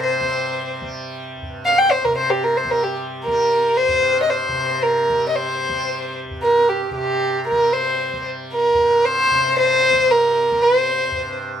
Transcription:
Already playing: G2 C3 G3
0.03 C5
0.21 G3
0.82 G3
1.42 G2
1.66 F5
1.78 G5
1.91 C5
2.04 C3 A#4
2.18 C5
2.30 G4
2.44 A#4
2.57 C5
2.65 G3
2.71 A#4
2.84 G4
3.25 G3 A#4
3.77 C5
3.88 G2
4.23 D#5
4.30 C5
4.48 C3
4.83 A#4
5.10 G3
5.29 D#5
5.36 C5
5.69 G3
6.30 G2
6.43 A#4
6.69 G4
6.91 C3
6.95 G4
7.48 A#4
7.52 G3
7.73 C5
8.13 G3
8.53 A#4
8.74 G2
9.05 C5
9.31 C3
9.59 C5
9.93 G3
10.11 A#4
10.52 G3
10.62 C5
11.11 G2

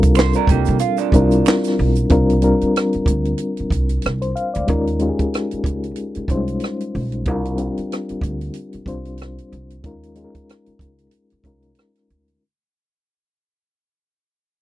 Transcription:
Already playing: C2 G3 C4 D4 F4 G4 A4 A#4
0.03 kick, closed hi-hat, shaker
0.15 C5, finger snap, snare, shaker
0.20 clap
0.33 D4 A#4, closed hi-hat, shaker
0.47 C2 A#3 G4, kick, closed hi-hat
0.65 C3, closed hi-hat, shaker
0.79 F4, closed hi-hat, shaker
0.97 F3 D4, closed hi-hat, shaker
1.12 C2 G3 C4 D4 E4 A#4, kick, closed hi-hat, shaker
1.21 F4
1.31 closed hi-hat, shaker
1.46 finger snap, snare, clap, shaker
1.64 snare, closed hi-hat, shaker
1.79 B1, open hi-hat
1.96 closed hi-hat, shaker
2.09 C2 G3 C4 D4 F4 A#4, kick, closed hi-hat
2.30 closed hi-hat
2.41 G3 C4 D4 F4 A#4, closed hi-hat
2.61 muted upright bass stroke, closed hi-hat
2.76 cross-stick, closed hi-hat
2.93 muted upright bass stroke, closed hi-hat
3.06 D2, kick, closed hi-hat
3.25 closed hi-hat
3.38 closed hi-hat
3.57 muted upright bass stroke, closed hi-hat
3.70 C2, kick, closed hi-hat
3.89 closed hi-hat
4.02 C2, closed hi-hat
4.06 cross-stick
4.22 C5, closed hi-hat
4.36 F5, closed hi-hat
4.54 D2 D5, closed hi-hat
4.67 D#2 G#3 C#4 D#4 F4 A#4, kick, closed hi-hat
4.87 closed hi-hat
4.99 G#3 C#4 D#4 F4 G4, closed hi-hat
5.09 G#4
5.19 muted upright bass stroke, kick, closed hi-hat
5.34 cross-stick, closed hi-hat
5.51 muted upright bass stroke, closed hi-hat
5.64 C#2, kick, closed hi-hat
5.84 closed hi-hat
5.96 closed hi-hat
6.15 muted upright bass stroke, closed hi-hat
6.28 C2 G3 C#4 D#4 F4 C5, kick, closed hi-hat
6.35 G#3
6.48 closed hi-hat
6.60 closed hi-hat
6.64 cross-stick
6.80 closed hi-hat
6.95 B1, open hi-hat
7.12 closed hi-hat
7.25 C2 G3 C4 D4 F4 A#4, kick, closed hi-hat
7.45 closed hi-hat
7.56 G3 C4 D4 F4 G4, closed hi-hat
7.78 muted upright bass stroke, closed hi-hat
7.92 cross-stick, closed hi-hat
8.09 muted upright bass stroke, closed hi-hat
8.21 D2, kick, closed hi-hat
8.41 closed hi-hat
8.54 closed hi-hat
8.73 muted upright bass stroke, closed hi-hat
8.86 C2 G3 C4 D4 F4 C5, kick, closed hi-hat
9.05 closed hi-hat
9.18 closed hi-hat
9.22 cross-stick
9.38 closed hi-hat
9.52 C2, closed hi-hat
9.70 closed hi-hat
9.83 D#2 G#3 C#4 D#4 F4 A#4, kick, closed hi-hat
10.03 closed hi-hat
10.15 G#3 C#4 D#4 F4 G#4, closed hi-hat
10.24 A#4
10.35 muted upright bass stroke, kick, closed hi-hat
10.49 cross-stick, closed hi-hat
10.66 muted upright bass stroke, closed hi-hat
10.79 C#2, kick, closed hi-hat
10.98 closed hi-hat
11.11 closed hi-hat
11.30 muted upright bass stroke, closed hi-hat
11.44 C2 G#3 C#4 D#4 F4 A#4, kick, closed hi-hat
11.62 closed hi-hat
11.75 closed hi-hat
11.79 cross-stick
11.95 cross-stick, closed hi-hat
12.10 D2, closed hi-hat
12.28 closed hi-hat

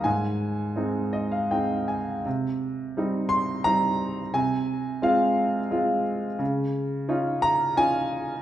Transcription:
0.04 G#2 G#5
0.76 G#3 C4 D#4
1.13 D#5
1.32 F5
1.51 G#3 C4 D#4 G5
1.88 G#5
2.26 C3
2.97 G3 C4 D#4
3.29 C6
3.64 G3 C4 D#4 A#5
4.34 C3 G#5
5.02 G#3 C4 F4 F5
5.71 G#3 C4 F4
6.39 C#3
7.09 C#4 D#4 F4
7.42 A#5
7.77 C#4 D#4 F4 G#5

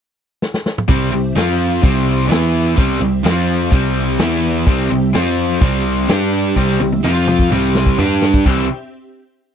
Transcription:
0.42 snare
0.54 snare
0.66 snare
0.78 mid tom
0.88 C2 C3 G3 C4 G4 E5, kick, open hi-hat
1.12 C2 C3 G3, open hi-hat
1.36 F2 F3 C4 F4 F5, snare, open hi-hat
1.40 F4
1.61 open hi-hat
1.83 C2 C3 G3 C4 G4 E5, kick, open hi-hat
2.09 open hi-hat
2.29 E2 E3 B3 E4 E5, snare, open hi-hat
2.55 open hi-hat
2.78 C2 C3 G3 C4 G4 E5, kick, open hi-hat
3.01 C2 C3 G3, open hi-hat
3.24 F2 F3 C4 F4 F5, snare, open hi-hat
3.48 open hi-hat
3.71 C2 C3 G3 C4 G4 E5, kick, open hi-hat
3.95 open hi-hat
4.19 E2 E3 B3 E4 E5, snare, open hi-hat
4.44 open hi-hat
4.66 C2 C3 G3 C4 G4 E5, kick, open hi-hat
4.90 C2 C3 G3, open hi-hat
5.13 F2 F3 C4 F4 F5, snare, open hi-hat
5.39 open hi-hat
5.61 C2 C3 G3 C4 G4 E5, kick, open hi-hat
5.85 open hi-hat
6.07 G2 G3 D4 G4 G5, snare, open hi-hat
6.33 open hi-hat
6.56 C2 C3 G3 C4 G4 E5, kick
6.80 C2 C3 G3, high tom
6.92 high tom
7.04 F2 F3 C4 F4 F5, mid tom
7.28 mid tom
7.39 kick
7.51 C2 C3 G3 C4 G4 E5, mid tom
7.75 snare
7.86 kick
7.98 G2 G3 D4 G4 G5, floor tom
8.22 snare
8.34 kick
8.45 C2 C3 E3 G3 C4 E4 G4 E5, kick, crash

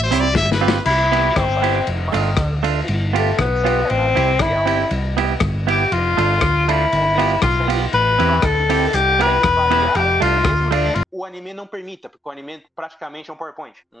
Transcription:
Already playing: A1
0.04 C5
0.11 C2 C4 E4 G4, closed hi-hat
0.20 D5
0.35 G1 E5, kick, snare
0.52 B4, snare
0.61 C4 F4 G4
0.68 snare
0.85 C2 E4, crash
1.12 B3 E4 G4, ride
1.35 G1 C4, muted clean electric guitar stroke, kick, cross-stick, ride
1.62 B3 E4 G4, ride
1.87 F1, ride
2.12 G1 A3 D4 F4, ride
2.37 D2, kick, cross-stick, ride
2.63 A3 D4 F4, ride
2.88 G1, ride
3.13 B3 F4 G4, ride
3.18 A3
3.37 B1 B3, muted clean electric guitar stroke, kick, cross-stick, ride
3.64 B3 F4 G4, ride
3.90 A1 C4, ride
4.15 C2 C4 E4 G4, ride
4.39 G1 E4, kick, cross-stick, ride
4.66 C4 E4 G4, ride
4.91 C2, ride
5.17 B3 E4 G4, ride
5.40 G1, muted clean electric guitar stroke, kick, cross-stick, ride
5.67 B3 E4 G4, ride
5.91 F1 F4, ride
6.17 G1 A3 D4 F4, ride
6.41 D2, kick, cross-stick, ride
6.68 A3 D4 E4 F4, ride
6.93 G1, ride
7.18 B3 F4 G4, ride
7.42 B1 F4, muted clean electric guitar stroke, kick, cross-stick, ride
7.68 B3 F4 G4, ride
7.93 A1 B4, ride
8.19 E2 C4 E4 G4, ride
8.42 D2 A4, kick, cross-stick, ride
8.70 C4 E4 G4, open hi-hat, ride
8.93 C2 G4, hi-hat pedal, ride
9.19 B3 E4 G4 B4, ride
9.43 E1, muted clean electric guitar stroke, kick, cross-stick, ride
9.70 B3 E4 G4, ride
9.95 F1 G4, ride
10.20 C2 A3 D4 F4, ride
10.45 D2, kick, cross-stick, ride
10.71 A3 D4 F4, ride
10.95 G1 F4, ride

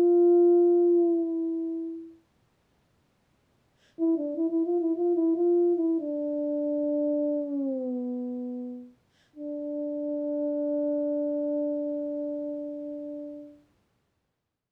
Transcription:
Already playing: F4
1.11 E4
3.99 E4
4.17 D4
4.36 E4
4.50 E4
4.65 F4
4.81 E4
4.96 F4
5.16 E4
5.36 F4
5.77 E4
6.00 D4
7.43 C#4
7.67 C4
7.92 B3
9.36 D4

